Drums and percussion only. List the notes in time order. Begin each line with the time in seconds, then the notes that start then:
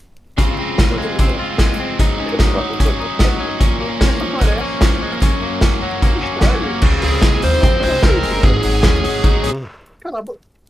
0.38 kick, closed hi-hat
0.78 kick, snare, closed hi-hat
1.19 kick, closed hi-hat
1.58 kick, snare, closed hi-hat
1.99 kick, closed hi-hat
2.39 kick, snare, closed hi-hat
2.80 kick, closed hi-hat
3.19 kick, snare, closed hi-hat
3.61 kick, closed hi-hat
4.01 kick, snare, closed hi-hat
4.41 kick, closed hi-hat
4.81 kick, snare, closed hi-hat
5.22 kick, closed hi-hat
5.61 kick, snare, closed hi-hat
6.02 kick, closed hi-hat
6.41 kick, snare, closed hi-hat
6.82 kick, crash
7.02 open hi-hat
7.22 kick, snare, closed hi-hat
7.42 open hi-hat
7.63 kick, closed hi-hat
7.83 open hi-hat
8.03 kick, snare, closed hi-hat
8.23 open hi-hat
8.43 kick, closed hi-hat
8.63 open hi-hat
8.83 kick, snare, closed hi-hat
9.04 open hi-hat
9.24 kick, closed hi-hat
9.44 open hi-hat